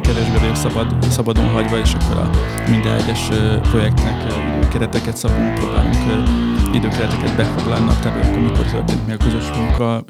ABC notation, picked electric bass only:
X:1
M:6/8
L:1/16
Q:3/8=61
K:A
V:1 name="Picked electric bass" clef=bass
E,,,2 D,,2 E,,, E,,,2 z A,,,3 E,,,- | E,,,2 A,,,4 E,,,2 E,,,2 =G,,, E,,, | E,,,2 D,,2 E,,, E,,,2 z A,,,3 E,,, | B,,,2 ^A,,,2 =G,,,2 E,,,3 G,,, E,,,2 |
A,,,2 =G,,,2 A,,, A,,,2 z D,,3 A,,, |]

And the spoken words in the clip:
kevésbé vagyok szabad, szabadon hagyva, és akkor a minden egyes projektnek időkereteket szabunk, próbálunk időkereteket befoglalni naptárba, hogy akkor mikor történik meg a közös munka,